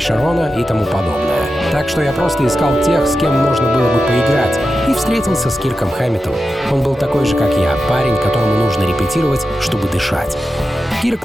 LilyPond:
<<
  \new Staff \with { instrumentName = "Oboe" } { \time 6/8 \key d \major \tempo 4. = 65 fis''4 e''8 d''4 cis''8~ | cis''4 b'8 a'4 d''8 | e''4 d''8 cis''4 e''8 | d''4. r4. |
d''2.~ | d''2. | }
  \new Staff \with { instrumentName = "Violin" } { \time 6/8 \key d \major r4. fis'4. | e'4. d'4. | e'2. | fis'4. a'8 b'8 a'8 |
fis'2.~ | fis'2. | }
  \new Staff \with { instrumentName = "Lute" } { \time 6/8 \key d \major <d' fis' a'>2. | <cis' g'>4. <d' fis' a'>4. | <d' e' g'>4. <a e' g'>4. | <a d' fis'>2. |
<d a d' fis' d''>2.~ | <d a d' fis' d''>2. | }
  \new Staff \with { instrumentName = "Lute" } { \clef bass \time 6/8 \key d \major d,8 fis,8 e,8 fis,8 g,8 fis,8 | e,8 fis,8 g,8 fis,8 g,8 a,8 | g,8 a,8 b,8 a,8 b,8 cis8 | d8 b,8 g,8 fis,8 a,8 cis8 |
r2. | r2. | }
  \new Staff \with { instrumentName = "Bassoon" } { \clef bass \time 6/8 \key d \major d,8 fis,8 e,8 fis,8 g,8 fis,8 | e,8 fis,8 g,8 fis,8 g,8 a,8 | g,8 a,8 b,8 a,8 b,8 cis8 | d8 b,8 g,8 fis,8 a,8 cis8 |
d,2.~ | d,2. | }
>>